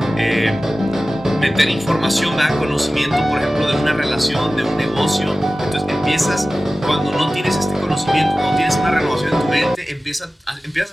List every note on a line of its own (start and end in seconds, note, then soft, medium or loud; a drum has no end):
0.00 0.54 A1 loud
0.00 0.60 A2 medium
0.00 0.11 G3 medium
0.00 0.11 C4 medium
0.00 0.11 E4 medium
0.00 0.15 A4 medium
0.00 0.16 C5 medium
0.00 0.16 E5 medium
0.00 0.16 G5 medium
0.00 pandeiro medium
0.17 0.31 C5 soft
0.17 0.31 E5 soft
0.17 0.32 G5 medium
0.17 pandeiro soft
0.31 0.61 G3 medium
0.31 0.61 C4 medium
0.31 0.61 E4 medium
0.31 muted cavaquinho stroke soft
0.31 pandeiro medium
0.46 0.78 C5 medium
0.46 0.77 E5 medium
0.46 0.77 G5 medium
0.46 pandeiro medium
0.63 1.16 A1 medium
0.63 1.22 E3 medium
0.63 pandeiro medium
0.79 1.20 G3 medium
0.79 1.21 C4 medium
0.79 1.21 E4 medium
0.79 0.93 C5 soft
0.79 0.94 E5 soft
0.79 0.93 G5 medium
0.79 pandeiro soft
0.93 1.08 A4 soft
0.93 1.09 C5 medium
0.93 1.08 E5 medium
0.93 1.07 G5 medium
0.93 pandeiro medium
1.08 1.24 C5 medium
1.08 1.24 E5 medium
1.08 1.23 G5 medium
1.08 pandeiro medium
1.25 1.38 A1 loud
1.25 1.84 A2 medium
1.25 1.51 G3 medium
1.25 1.51 C4 medium
1.25 1.52 E4 medium
1.25 1.39 A4 medium
1.25 1.40 C5 medium
1.25 1.40 E5 medium
1.25 1.40 G5 medium
1.25 pandeiro medium
1.41 1.54 E2 medium
1.41 1.54 C5 soft
1.41 1.55 E5 medium
1.41 1.55 G5 soft
1.41 pandeiro soft
1.55 1.82 A1 medium
1.55 1.84 G3 medium
1.55 1.85 C4 medium
1.55 1.85 E4 medium
1.55 muted cavaquinho stroke soft
1.55 pandeiro medium
1.69 pandeiro medium
1.86 2.22 A1 medium
1.86 2.46 E3 medium
1.86 2.01 A4 medium
1.86 2.01 C5 medium
1.86 2.02 E5 medium
1.86 2.01 G5 medium
1.86 pandeiro medium
2.03 2.29 G3 medium
2.03 2.29 C4 medium
2.03 2.30 E4 medium
2.03 2.17 C5 soft
2.03 2.17 E5 soft
2.03 2.17 G5 soft
2.03 pandeiro soft
2.17 2.32 A4 medium
2.17 2.32 C5 medium
2.17 2.32 E5 medium
2.17 2.31 G5 medium
2.17 pandeiro medium
2.31 2.74 A3 medium
2.31 2.74 C4 medium
2.31 2.74 F#4 medium
2.31 2.48 C5 soft
2.31 2.48 E5 soft
2.31 2.47 G5 medium
2.31 pandeiro medium
2.49 3.02 D2 loud
2.49 3.08 D3 medium
2.49 2.63 F#4 medium
2.49 2.64 A4 medium
2.49 2.64 C5 medium
2.49 2.63 D5 medium
2.49 pandeiro medium
2.65 2.78 A4 soft
2.65 2.79 C5 soft
2.65 2.79 D5 soft
2.65 pandeiro soft
2.79 muted cavaquinho stroke soft
2.79 pandeiro medium
2.94 3.25 A4 medium
2.94 3.25 C5 medium
2.94 3.25 D5 medium
2.94 pandeiro medium
3.11 3.64 D2 medium
3.11 3.70 A2 medium
3.11 3.53 A3 medium
3.11 3.53 C4 medium
3.11 3.53 F#4 medium
3.11 3.41 F#5 loud
3.11 pandeiro medium
3.26 3.41 A4 soft
3.26 3.42 C5 soft
3.26 3.42 D5 soft
3.26 pandeiro soft
3.41 3.56 F#4 soft
3.41 3.57 A4 medium
3.41 3.56 C5 medium
3.41 4.00 D5 medium
3.41 3.55 D5 medium
3.41 pandeiro medium
3.55 3.99 A3 medium
3.55 3.99 C4 medium
3.55 3.99 F#4 medium
3.55 3.72 A4 medium
3.55 3.72 C5 medium
3.55 3.71 D5 medium
3.55 pandeiro medium
3.72 3.86 D2 loud
3.72 4.33 D3 medium
3.72 3.87 F#4 medium
3.72 3.88 A4 medium
3.72 3.88 C5 medium
3.72 3.88 D5 medium
3.72 pandeiro medium
3.88 4.02 A1 medium
3.88 4.03 A4 soft
3.88 4.03 C5 soft
3.88 4.03 D5 soft
3.88 pandeiro soft
4.03 4.30 D2 medium
4.03 4.33 A3 medium
4.03 4.34 C4 medium
4.03 4.34 F#4 medium
4.03 muted cavaquinho stroke soft
4.03 pandeiro medium
4.17 pandeiro medium
4.35 4.99 A1 loud
4.35 4.95 A2 medium
4.35 4.49 F#4 medium
4.35 4.50 A4 medium
4.35 4.50 C5 medium
4.35 4.49 D5 medium
4.35 pandeiro medium
4.51 4.93 A3 medium
4.51 4.93 C4 medium
4.51 4.93 F#4 medium
4.51 4.65 A4 soft
4.51 4.66 C5 soft
4.51 4.65 D5 medium
4.51 pandeiro soft
4.64 4.80 F#4 medium
4.64 4.81 A4 medium
4.64 4.80 C5 medium
4.64 4.79 D5 medium
4.64 pandeiro medium
4.79 4.96 A4 soft
4.79 4.96 C5 soft
4.79 4.96 D5 soft
4.79 pandeiro medium
4.96 5.50 G1 loud
4.96 5.56 G3 medium
4.96 5.54 B3 medium
4.96 5.12 D4 medium
4.96 5.55 D4 medium
4.96 5.55 F#4 medium
4.96 5.12 G4 medium
4.96 5.12 B4 medium
4.96 5.12 F#5 medium
4.96 pandeiro medium
5.13 5.27 G4 soft
5.13 5.27 B4 soft
5.13 5.27 F#5 medium
5.13 pandeiro soft
5.27 muted cavaquinho stroke soft
5.27 pandeiro medium
5.41 5.74 G4 medium
5.41 5.73 B4 medium
5.41 5.73 F#5 medium
5.41 pandeiro medium
5.59 6.12 G1 medium
5.59 6.19 D3 medium
5.59 5.78 B3 medium
5.59 5.78 D4 medium
5.59 5.78 F#4 medium
5.59 pandeiro medium
5.75 5.89 G4 soft
5.75 5.90 B4 soft
5.75 5.89 F#5 soft
5.75 pandeiro soft
5.89 6.00 B3 medium
5.89 6.04 D4 medium
5.89 6.00 D4 medium
5.89 6.00 F#4 medium
5.89 6.04 G4 medium
5.89 6.03 B4 medium
5.89 6.02 F#5 medium
5.89 pandeiro medium
6.03 6.47 B3 medium
6.03 6.47 D4 medium
6.03 6.48 F#4 medium
6.03 6.20 G4 medium
6.03 6.20 B4 medium
6.03 6.19 F#5 medium
6.03 pandeiro medium
6.21 6.35 G1 loud
6.21 6.81 G3 medium
6.21 6.36 D4 medium
6.21 6.36 G4 medium
6.21 6.36 B4 medium
6.21 6.36 F#5 medium
6.21 pandeiro medium
6.37 6.51 D2 medium
6.37 6.51 G4 soft
6.37 6.51 B4 soft
6.37 6.51 F#5 medium
6.37 pandeiro soft
6.50 6.79 G1 medium
6.50 6.94 B3 medium
6.50 6.94 D4 medium
6.50 6.95 F#4 medium
6.50 muted cavaquinho stroke soft
6.50 pandeiro medium
6.65 pandeiro medium
6.82 7.14 G1 loud
6.82 7.43 D3 medium
6.82 6.97 D4 medium
6.82 6.98 G4 medium
6.82 6.98 B4 medium
6.82 6.97 F#5 medium
6.82 pandeiro medium
6.98 7.26 B3 medium
6.98 7.26 D4 medium
6.98 7.27 F#4 medium
6.98 7.12 G4 soft
6.98 7.12 B4 soft
6.98 7.13 F#5 medium
6.98 pandeiro soft
7.12 7.28 D4 medium
7.12 7.28 G4 medium
7.12 7.28 B4 medium
7.12 7.27 F#5 medium
7.12 pandeiro medium
7.28 7.41 B3 medium
7.28 7.41 D4 medium
7.28 7.41 F#4 medium
7.28 7.44 G4 soft
7.28 7.44 B4 soft
7.28 7.43 F#5 soft
7.28 pandeiro medium
7.45 7.99 G1 loud
7.45 8.05 G3 medium
7.45 8.03 B3 medium
7.45 7.59 D4 medium
7.45 8.04 D4 medium
7.45 8.04 F#4 medium
7.45 7.60 G4 medium
7.45 7.60 B4 medium
7.45 7.60 F#5 medium
7.45 pandeiro medium
7.61 7.75 G4 soft
7.61 7.75 B4 soft
7.61 7.75 F#5 medium
7.61 pandeiro soft
7.75 muted cavaquinho stroke soft
7.75 pandeiro medium
7.90 8.22 G4 medium
7.90 8.21 B4 medium
7.90 8.21 F#5 medium
7.90 pandeiro medium
8.07 8.61 G1 medium
8.07 8.67 D3 medium
8.07 8.37 B3 medium
8.07 8.37 D4 medium
8.07 8.37 F#4 medium
8.07 8.36 G5 loud
8.07 pandeiro medium
8.23 8.37 G4 soft
8.23 8.37 B4 soft
8.23 8.37 F#5 soft
8.23 pandeiro soft
8.37 8.52 D4 medium
8.37 8.53 G4 medium
8.37 8.52 B4 medium
8.37 8.96 F#5 loud
8.37 8.51 F#5 medium
8.37 pandeiro medium
8.52 8.80 B3 medium
8.52 8.80 D4 medium
8.52 8.80 F#4 medium
8.52 8.68 G4 medium
8.52 8.68 B4 medium
8.52 8.68 F#5 medium
8.52 pandeiro medium
8.69 8.83 G1 loud
8.69 9.29 G3 medium
8.69 8.84 D4 medium
8.69 8.84 G4 medium
8.69 8.84 B4 medium
8.69 8.84 F#5 medium
8.69 pandeiro medium
8.85 8.99 D2 medium
8.85 8.96 B3 medium
8.85 8.96 D4 medium
8.85 8.97 F#4 medium
8.85 8.98 G4 soft
8.85 8.98 B4 soft
8.85 8.99 F#5 medium
8.85 pandeiro soft
8.99 9.27 G1 medium
8.99 9.26 B3 medium
8.99 9.27 D4 medium
8.99 9.27 F#4 medium
8.99 9.16 A4 medium
8.99 muted cavaquinho stroke soft
8.99 pandeiro medium
9.14 9.63 B4 medium
9.14 pandeiro medium
9.32 9.60 A1 medium
9.32 9.75 D3 medium
9.32 9.42 B3 medium
9.32 9.46 D4 medium
9.32 9.43 D4 medium
9.32 9.43 F#4 medium
9.32 9.46 G4 medium
9.32 9.47 B4 medium
9.32 9.46 F#5 medium
9.32 pandeiro medium
9.47 9.75 B3 medium
9.47 9.75 D4 medium
9.47 9.75 F#4 medium
9.47 9.61 G4 soft
9.47 9.61 B4 soft
9.47 9.62 F#5 medium
9.47 pandeiro soft
9.62 9.75 B1 medium
9.62 9.75 D4 medium
9.62 9.75 G4 medium
9.62 9.75 B4 medium
9.62 9.75 C5 loud
9.62 9.75 F#5 medium
9.62 pandeiro medium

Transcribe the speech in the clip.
eh, meter información, ¿verdad? Conocimiento, por ejemplo, de una relación, de un negocio. Entonces empiezas, cuando no tienes este conocimiento, cuando tienes una renovación en tu mente, empiezas a, empiezas